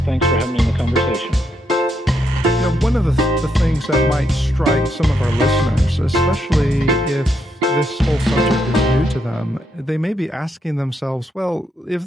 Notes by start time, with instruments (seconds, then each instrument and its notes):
Already playing: fingered electric bass F1
0.21 fingered electric bass F1, synth stab F4 A4 C5, clean electric guitar F4 A4 C5, closed hi-hat, cabasa
0.40 closed hi-hat, cabasa
0.59 fingered electric bass F1, kick, cross-stick, closed hi-hat
0.79 cabasa
0.95 synth stab F4 A4 C5, clean electric guitar F4 A4 C5, cross-stick, closed hi-hat
1.14 closed hi-hat, cabasa
1.33 kick, closed hi-hat, cabasa
1.70 synth stab F4 A4 C5, clean electric guitar F4 A4 C5, closed hi-hat, cabasa
1.89 closed hi-hat, cabasa
2.07 fingered electric bass C2, kick, cross-stick, closed hi-hat, long guiro
2.26 cabasa
2.44 fingered electric bass A#1, synth stab F4 A4 C5, clean electric guitar F4 A4 C5, open hi-hat, cabasa
2.63 synth stab A4 C5, closed hi-hat
2.81 fingered electric bass C2, kick, closed hi-hat, cabasa
3.18 fingered electric bass A1, synth stab D#4 G4 C5, clean electric guitar D#4 G4 C5, closed hi-hat, cabasa
3.37 closed hi-hat, cabasa
3.55 fingered electric bass A#1, kick, cross-stick, closed hi-hat
3.75 cabasa
3.92 fingered electric bass C2, synth stab D#4 G4 C5, clean electric guitar D#4 G4 C5, closed hi-hat
4.11 closed hi-hat, cabasa
4.29 fingered electric bass C2, kick, closed hi-hat, cabasa
4.66 fingered electric bass A1, clean electric guitar D#4 G4 C5, synth stab D#4 G4 C5, closed hi-hat, cabasa
4.85 closed hi-hat, cabasa
5.03 fingered electric bass G1, kick, cross-stick, closed hi-hat, long guiro
5.23 cabasa
5.40 fingered electric bass G1, synth stab D#4 G4 C5, clean electric guitar D#4 G4 C5, open hi-hat, cabasa
5.58 synth stab G4 C5, cross-stick, closed hi-hat
5.77 fingered electric bass F1, kick, closed hi-hat, cabasa
6.14 fingered electric bass F1, clean electric guitar F4 A4 C5, synth stab F4 A4 C5, closed hi-hat, cabasa
6.33 closed hi-hat, cabasa
6.52 fingered electric bass A1, kick, cross-stick, closed hi-hat
6.71 cabasa
6.88 clean electric guitar F4 A4 C5, synth stab F4 A4 C5, closed hi-hat
7.07 closed hi-hat, cabasa
7.26 kick, closed hi-hat, cabasa
7.62 clean electric guitar F4 A4 C5, synth stab F4 A4 C5, closed hi-hat, cabasa
7.82 closed hi-hat, cabasa
8.00 fingered electric bass C2, kick, snare, long guiro
8.20 cabasa
8.26 snare
8.36 fingered electric bass A#1, clean electric guitar F4 A4 C5, synth stab F4 A4 C5, snare, cabasa
8.51 snare
8.56 synth stab A4 C5
8.74 fingered electric bass C2, synth stab D#4 G4 C5, clean electric guitar D#4 G4 C5, snare, crash, cabasa